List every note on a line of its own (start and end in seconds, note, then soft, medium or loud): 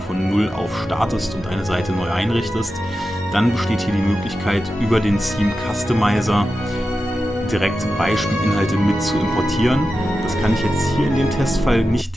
0.06 1.41 A1 medium
0.06 1.45 A1 loud
0.06 1.41 A2 medium
0.06 0.52 F#4 medium
0.06 0.28 F#4 medium
0.06 0.27 B4 medium
0.06 1.44 C#5 medium
0.06 0.51 F#5 medium
0.06 0.52 F#5 medium
0.06 0.54 F#5 loud
0.06 0.52 F#6 loud
0.29 0.52 D#4 medium
0.29 0.52 A4 medium
0.51 0.98 C#4 medium
0.51 0.75 F#4 medium
0.51 0.75 B4 medium
0.51 1.00 C#5 medium
0.51 0.99 C#5 medium
0.51 1.01 C#5 medium
0.51 0.99 C#6 medium
0.75 0.98 D#4 medium
0.75 0.98 A4 medium
0.97 1.14 B3 medium
0.97 1.15 D#4 medium
0.97 1.44 D#4 medium
0.97 1.19 F#4 medium
0.97 1.20 B4 medium
0.97 1.43 D#5 medium
0.97 1.44 D#5 medium
0.97 1.24 D#5 medium
0.97 1.44 D#6 medium
1.20 1.43 D#4 medium
1.20 1.43 A4 medium
1.43 2.68 G#1 medium
1.43 2.67 G#1 medium
1.43 2.68 G#2 medium
1.43 1.63 G#4 medium
1.43 2.27 G#4 medium
1.43 2.67 B4 medium
1.43 1.63 B4 medium
1.43 2.28 G#5 loud
1.43 2.27 G#5 loud
1.43 2.28 G#5 loud
1.43 2.27 G#6 loud
1.65 1.86 E4 medium
1.65 1.84 G#4 medium
1.85 2.06 G#4 medium
1.85 2.07 B4 medium
2.07 2.27 E4 medium
2.07 2.26 G#4 medium
2.26 2.41 B3 medium
2.26 2.41 E4 medium
2.26 2.46 G#4 medium
2.26 2.46 B4 medium
2.26 2.67 B4 loud
2.26 2.67 B5 medium
2.26 2.66 B5 loud
2.26 2.68 B5 medium
2.26 2.68 B6 loud
2.47 2.68 E4 medium
2.47 2.68 G#4 medium
2.67 5.06 F#1 medium
2.67 4.93 F#1 medium
2.67 5.06 F#2 medium
2.67 2.87 A#3 medium
2.67 3.49 A#4 loud
2.67 4.79 C#5 medium
2.67 2.87 C#5 medium
2.67 3.48 A#5 loud
2.67 3.51 A#5 loud
2.67 3.48 A#5 loud
2.67 3.48 A#6 loud
2.87 3.08 C#4 medium
2.87 3.08 A#4 medium
3.08 3.29 A#3 medium
3.08 3.29 C#5 medium
3.29 3.50 C#4 medium
3.29 3.50 A#4 medium
3.49 3.69 A#3 medium
3.49 3.64 C#4 medium
3.49 3.64 F#4 medium
3.49 3.90 F#4 medium
3.49 3.69 C#5 medium
3.49 3.89 F#5 loud
3.49 3.92 F#5 loud
3.49 3.90 F#5 medium
3.49 3.90 F#6 loud
3.69 3.90 C#4 medium
3.69 3.90 A#4 medium
3.90 4.11 A#3 medium
3.90 4.31 G#4 medium
3.90 4.11 C#5 medium
3.90 4.32 G#5 loud
3.90 4.31 G#5 loud
3.90 4.31 G#6 loud
4.11 4.31 C#4 medium
4.11 4.31 A#4 medium
4.30 4.49 A#3 medium
4.30 4.71 F#4 loud
4.30 4.49 C#5 medium
4.30 4.73 F#5 loud
4.30 4.71 F#5 loud
4.30 4.72 F#5 loud
4.30 4.71 F#6 loud
4.51 4.71 C#4 medium
4.51 4.71 A#4 medium
4.68 4.90 A#3 medium
4.68 4.83 C#4 loud
4.68 5.10 E4 loud
4.68 4.83 F#4 loud
4.68 4.90 C#5 medium
4.68 5.08 E5 loud
4.68 5.11 E5 loud
4.68 5.10 E5 loud
4.68 5.10 E6 loud
4.90 5.10 C#4 medium
4.90 5.10 A#4 medium
5.09 7.55 B1 medium
5.09 7.55 B1 loud
5.09 6.23 B2 loud
5.09 7.55 B2 medium
5.09 5.86 D#4 loud
5.09 5.28 F#4 medium
5.09 5.28 B4 medium
5.09 7.60 B4 loud
5.09 5.86 D#5 loud
5.09 5.88 D#5 loud
5.09 5.88 D#6 loud
5.29 5.48 D#4 medium
5.29 5.48 D#5 medium
5.49 5.68 F#4 medium
5.49 5.68 B4 medium
5.68 5.87 D#4 medium
5.68 5.87 D#5 medium
5.85 6.00 B3 loud
5.85 6.00 D#4 medium
5.85 6.06 F#4 medium
5.85 6.28 G#4 loud
5.85 6.06 B4 medium
5.85 6.29 G#5 loud
5.85 6.27 G#5 loud
5.85 6.28 G#6 loud
6.07 6.28 D#4 medium
6.07 6.27 D#5 medium
6.26 6.49 F#4 medium
6.26 7.42 F#4 loud
6.26 6.49 B4 medium
6.26 7.30 F#5 loud
6.26 7.59 F#5 loud
6.26 7.31 F#5 loud
6.26 7.59 F#6 loud
6.50 6.71 D#4 medium
6.50 6.71 D#5 medium
6.71 6.92 F#4 medium
6.71 6.92 B4 medium
6.93 7.16 D#4 medium
6.93 7.16 D#5 medium
7.14 7.30 B3 loud
7.14 7.31 D#4 loud
7.14 7.38 F#4 medium
7.14 7.38 B4 medium
7.39 7.60 D#4 medium
7.39 7.60 D#5 medium
7.58 8.75 G#1 loud
7.58 8.80 G#1 loud
7.58 8.76 G#2 loud
7.58 8.74 B3 loud
7.58 7.79 B3 medium
7.58 9.91 D#4 medium
7.58 7.79 B4 medium
7.58 8.75 C#5 loud
7.58 8.01 D#5 loud
7.58 8.79 C#6 loud
7.58 8.77 C#6 loud
7.58 8.75 C#7 loud
7.80 8.00 D#4 medium
7.80 8.00 G#4 medium
7.99 8.20 B3 medium
7.99 8.20 B4 medium
7.99 8.40 C#5 loud
8.21 8.40 D#4 medium
8.21 8.40 G#4 medium
8.38 8.57 B3 medium
8.38 8.57 B4 medium
8.38 8.76 D#5 medium
8.59 8.78 D#4 medium
8.59 8.77 G#4 medium
8.76 9.94 E1 loud
8.76 9.94 E1 medium
8.76 9.94 E2 loud
8.76 12.01 G#3 loud
8.76 8.96 E4 medium
8.76 8.96 G#4 loud
8.76 9.94 B4 loud
8.76 9.91 G#5 loud
8.76 9.92 B5 loud
8.76 9.93 B5 loud
8.76 9.95 B5 loud
8.76 9.87 B6 loud
8.97 9.16 D#4 medium
8.97 9.16 B4 medium
9.16 9.35 E4 medium
9.16 9.35 G#4 medium
9.35 9.55 D#4 medium
9.35 9.55 B4 medium
9.54 9.73 E4 medium
9.54 9.73 G#4 medium
9.73 9.94 D#4 medium
9.73 9.94 B4 medium
9.88 9.94 B6 loud
9.93 12.01 F#1 loud
9.93 11.07 F#2 loud
9.93 12.01 F#2 loud
9.93 12.01 E4 loud
9.93 10.12 F#4 medium
9.93 10.12 G#4 medium
9.93 11.09 A#4 loud
9.93 10.34 F#5 loud
9.93 11.12 A#5 loud
9.93 11.14 A#5 loud
9.93 11.09 A#5 loud
9.93 11.11 A#6 loud
10.14 10.34 E4 medium
10.14 10.32 F#4 medium
10.33 10.51 F#4 medium
10.33 10.53 G#4 medium
10.33 10.74 C#5 medium
10.52 10.72 E4 medium
10.52 10.70 F#4 medium
10.72 10.90 F#4 medium
10.72 10.90 G#4 medium
10.72 11.13 D#5 loud
10.91 11.11 E4 medium
10.91 11.09 F#4 medium
11.11 11.29 F#4 medium
11.11 11.31 G#4 medium
11.11 11.51 G#4 loud
11.11 12.01 E5 loud
11.11 11.50 G#5 loud
11.11 11.51 G#5 loud
11.11 11.50 G#6 loud
11.30 11.50 E4 medium
11.30 11.49 F#4 medium
11.50 11.69 F#4 medium
11.50 11.69 G#4 medium
11.70 11.91 E4 medium
11.70 11.90 F#4 medium
11.91 12.01 F#4 medium
11.91 12.01 G#4 medium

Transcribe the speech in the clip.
von Null auf startest und eine Seite neu einrichtest, dann besteht hier die Möglichkeit, über den Theme Customizer direkt Beispielinhalte mit zu importieren. Das kann ich jetzt hier in dem Testfall nicht